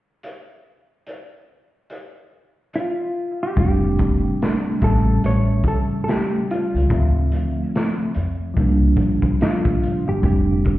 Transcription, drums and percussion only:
0.23 closed hi-hat
1.07 closed hi-hat
1.90 closed hi-hat
2.73 closed hi-hat
3.57 kick, closed hi-hat
3.98 kick, closed hi-hat
4.42 snare, closed hi-hat
4.81 kick, snare, closed hi-hat
5.24 closed hi-hat
5.64 kick, closed hi-hat
6.08 snare, closed hi-hat
6.51 closed hi-hat
6.76 closed hi-hat
6.90 kick, closed hi-hat
7.32 closed hi-hat
7.76 snare, closed hi-hat
8.15 closed hi-hat
8.57 kick, closed hi-hat
8.97 kick, closed hi-hat
9.22 kick, closed hi-hat
9.41 snare, closed hi-hat
9.65 kick
9.83 closed hi-hat
10.23 kick, closed hi-hat
10.65 kick, closed hi-hat

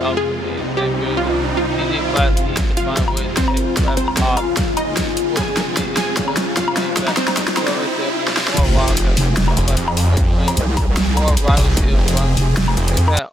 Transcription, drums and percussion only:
2.17 kick, snare, closed hi-hat
2.37 closed hi-hat
2.57 kick, snare, closed hi-hat
2.77 closed hi-hat
2.97 kick, snare, closed hi-hat
3.08 low woodblock
3.17 closed hi-hat
3.37 kick, snare, closed hi-hat
3.48 low woodblock
3.57 closed hi-hat
3.77 kick, snare, closed hi-hat
3.88 low woodblock
3.97 closed hi-hat
4.08 low woodblock
4.17 kick, snare, closed hi-hat
4.37 closed hi-hat, low woodblock
4.57 kick, snare, closed hi-hat
4.77 closed hi-hat, low woodblock
4.97 kick, snare, closed hi-hat
5.17 closed hi-hat
5.37 kick, snare, closed hi-hat
5.57 snare, closed hi-hat
5.77 kick, snare, closed hi-hat
5.97 snare, closed hi-hat
6.17 kick, snare, closed hi-hat
6.28 low woodblock
6.37 snare, closed hi-hat
6.57 kick, snare, closed hi-hat
6.68 low woodblock
6.77 snare, closed hi-hat
6.97 kick, snare, closed hi-hat
7.08 snare, low woodblock
7.17 snare, closed hi-hat
7.28 snare, low woodblock
7.37 kick, snare, closed hi-hat
7.48 snare
7.57 snare, closed hi-hat, low woodblock
7.68 snare
8.28 snare
8.37 snare
8.48 snare
8.57 kick, closed hi-hat, crash
8.88 closed hi-hat
8.97 closed hi-hat
9.17 open hi-hat
9.37 snare, closed hi-hat
9.48 low woodblock
9.57 closed hi-hat
9.68 closed hi-hat
9.77 closed hi-hat
9.88 low woodblock
9.97 open hi-hat
10.17 kick, closed hi-hat
10.48 closed hi-hat, low woodblock
10.57 closed hi-hat
10.77 kick, open hi-hat, low woodblock
10.97 snare, closed hi-hat
11.17 closed hi-hat, low woodblock
11.28 kick, closed hi-hat
11.37 closed hi-hat
11.48 kick
11.57 open hi-hat
11.77 kick, closed hi-hat
12.08 closed hi-hat
12.17 closed hi-hat
12.37 open hi-hat
12.57 snare, closed hi-hat
12.68 low woodblock
12.77 closed hi-hat
12.88 closed hi-hat
12.97 closed hi-hat
13.08 low woodblock

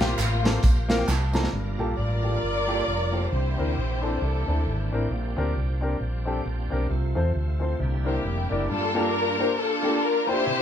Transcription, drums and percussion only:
0.00 snare, closed hi-hat, tambourine
0.19 clap, closed hi-hat, tambourine
0.45 snare, closed hi-hat, tambourine
0.63 kick, closed hi-hat, tambourine
0.90 snare, closed hi-hat, tambourine
1.08 snare, clap, tambourine
1.33 snare, tambourine
1.44 snare

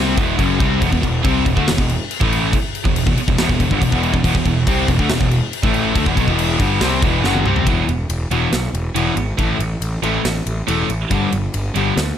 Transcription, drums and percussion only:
0.18 kick, crash
0.39 kick, crash
0.60 kick, crash
0.82 kick, crash
0.93 kick
1.03 kick, crash
1.25 kick, crash
1.46 kick, crash
1.57 kick
1.68 snare, crash
1.78 kick
1.89 crash
2.11 crash
2.21 kick
2.32 crash
2.53 kick, crash
2.75 crash
2.85 kick
2.96 crash
3.07 kick
3.17 crash
3.28 kick
3.38 snare, crash
3.49 kick
3.60 kick, crash
3.71 kick
3.82 kick, crash
3.92 kick
4.03 crash
4.14 kick
4.24 kick, crash
4.35 kick
4.46 kick, crash
4.67 kick, crash
4.88 kick, crash
4.99 kick
5.10 snare, crash
5.21 kick
5.31 crash
5.53 crash
5.63 kick
5.74 crash
5.96 kick, crash
6.06 kick
6.17 kick, crash
6.28 kick
6.39 crash
6.60 kick, crash
6.81 snare, crash
7.02 kick, crash
7.24 snare
7.35 high tom
7.46 mid tom
7.56 floor tom
7.67 kick, ride
7.89 ride
8.10 ride
8.31 ride
8.53 snare, ride
8.75 ride
8.96 ride
9.17 ride
9.39 kick, ride
9.60 ride
9.82 ride
10.03 ride
10.25 snare, ride
10.47 ride
10.68 ride
10.90 ride
11.11 kick, ride
11.32 ride
11.54 ride
11.76 ride
11.97 snare, ride

